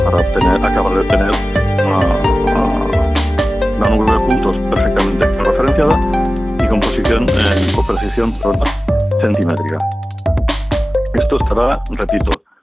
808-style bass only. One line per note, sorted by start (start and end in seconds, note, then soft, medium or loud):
0.00 0.17 F2 loud
0.18 0.40 F1 loud
0.41 1.07 G1 loud
1.10 1.54 G1 loud
1.56 2.00 G2 loud
2.01 2.23 G1 loud
2.24 2.90 G1 loud
2.93 3.37 D2 loud
3.39 3.83 G1 loud
3.85 4.07 G1 loud
4.07 4.73 F1 loud
4.76 5.20 F1 loud
5.22 5.66 F1 loud
5.68 5.90 F1 loud
5.91 6.57 F1 loud
6.59 7.03 F1 loud
7.05 7.27 F1 loud
7.28 7.72 F2 loud
7.74 8.51 G1 loud
8.54 8.87 G1 loud
8.88 10.22 G2 loud
10.26 10.37 D2 loud
10.37 10.70 G1 loud
10.72 11.16 G1 loud
11.17 11.39 G1 loud
11.40 12.17 F1 loud
12.21 12.35 F1 loud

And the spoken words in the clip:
para obtener, acabar de obtener una, una nube de puntos perfectamente georreferenciada y con, eh, precisión centimétrica. Esto estará, repito,